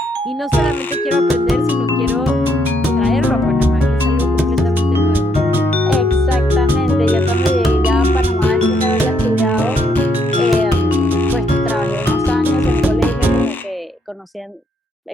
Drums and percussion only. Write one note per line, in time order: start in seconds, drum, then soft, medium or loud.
0.52 high conga loud
0.52 long guiro loud
0.52 maracas loud
0.92 high conga soft
0.92 maracas medium
1.11 high conga soft
1.11 maracas medium
1.30 high conga medium
1.30 maracas medium
1.49 high conga medium
1.49 maracas soft
1.69 high conga soft
1.69 maracas medium
1.88 high conga soft
2.07 high conga soft
2.07 maracas medium
2.26 high conga medium
2.26 maracas soft
2.46 high conga soft
2.46 maracas medium
2.66 high conga soft
2.66 maracas medium
2.84 high conga medium
2.84 maracas medium
3.04 high conga soft
3.04 maracas soft
3.23 high conga soft
3.23 maracas medium
3.42 high conga soft
3.61 high conga medium
3.61 maracas medium
3.81 high conga medium
3.81 maracas soft
4.00 high conga soft
4.00 maracas medium
4.19 high conga soft
4.19 maracas medium
4.38 high conga medium
4.38 maracas medium
4.58 high conga medium
4.58 maracas soft
4.76 high conga soft
4.76 maracas medium
4.97 high conga soft
5.15 high conga soft
5.15 maracas medium
5.35 high conga medium
5.35 maracas soft
5.54 high conga soft
5.54 maracas medium
5.73 high conga soft
5.92 high conga medium
5.92 maracas medium
6.12 high conga soft
6.12 maracas soft
6.31 high conga soft
6.31 maracas medium
6.50 high conga soft
6.50 maracas medium
6.69 high conga medium
6.69 maracas medium
6.88 high conga medium
6.88 maracas soft
7.07 high conga soft
7.07 long guiro medium
7.07 maracas medium
7.27 high conga soft
7.27 maracas medium
7.46 high conga medium
7.46 short guiro medium
7.46 maracas medium
7.65 high conga medium
7.65 short guiro medium
7.65 maracas soft
7.85 high conga soft
7.85 long guiro medium
7.85 maracas medium
8.04 high conga soft
8.04 maracas medium
8.23 high conga soft
8.23 short guiro medium
8.23 maracas medium
8.42 high conga medium
8.42 short guiro medium
8.42 maracas soft
8.61 high conga soft
8.61 long guiro medium
8.61 maracas medium
8.80 high conga soft
8.80 maracas medium
9.00 high conga medium
9.00 short guiro medium
9.00 maracas medium
9.19 high conga soft
9.19 short guiro medium
9.19 maracas soft
9.38 high conga soft
9.38 long guiro medium
9.38 maracas medium
9.58 high conga soft
9.58 maracas medium
9.76 high conga medium
9.76 short guiro medium
9.76 maracas medium
9.95 high conga medium
9.95 short guiro medium
9.95 maracas soft
10.15 high conga soft
10.15 long guiro medium
10.15 maracas medium
10.34 high conga soft
10.34 maracas medium
10.53 high conga medium
10.53 short guiro medium
10.53 maracas medium
10.71 high conga medium
10.71 short guiro medium
10.71 maracas soft
10.91 high conga soft
10.91 long guiro medium
10.91 maracas medium
11.11 high conga soft
11.11 maracas medium
11.29 high conga soft
11.29 short guiro medium
11.29 maracas medium
11.49 high conga medium
11.49 short guiro medium
11.49 maracas soft
11.68 high conga soft
11.68 long guiro medium
11.68 maracas medium
11.88 high conga soft
12.06 high conga medium
12.06 short guiro medium
12.06 maracas medium
12.25 high conga soft
12.25 short guiro medium
12.25 maracas soft
12.44 high conga soft
12.44 long guiro medium
12.44 maracas medium
12.64 high conga medium
12.82 low conga medium
12.82 short guiro medium
12.82 maracas medium
13.02 low conga medium
13.02 short guiro medium
13.02 maracas soft
13.22 low conga medium
13.22 long guiro medium
13.22 maracas medium